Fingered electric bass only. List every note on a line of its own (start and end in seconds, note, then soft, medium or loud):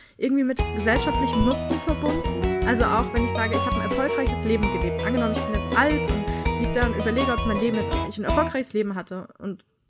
0.59 0.96 E2 medium
0.96 1.12 B1 medium
1.14 1.77 E2 medium
1.89 2.20 E2 medium
2.25 2.43 F2 medium
2.43 2.51 F#2 medium
2.62 2.77 F#2 medium
2.80 2.96 F#2 medium
2.99 3.06 F#3 medium
3.17 3.64 F#2 medium
3.72 3.87 F#2 medium
4.27 4.63 E2 medium
4.63 4.79 B1 medium
4.82 5.44 E2 medium
5.55 5.86 E2 medium
5.91 6.07 E2 medium
6.09 6.17 E2 loud
6.27 6.43 E2 medium
6.46 6.62 E2 medium
6.64 6.72 E3 medium
6.82 7.30 E2 medium
7.38 7.53 E2 medium
7.93 8.03 E2 medium
8.29 8.47 E2 medium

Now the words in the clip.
irgendwie mit gesellschaftlichem Nutzen verbunden. Also auch, wenn ich sage, ich habe ein erfolgreiches Leben gelebt. Angenommen, ich bin jetzt alt und lieg da und überlege, ob mein Leben jetzt, ich ein erfolgreiches Leben hatte. Und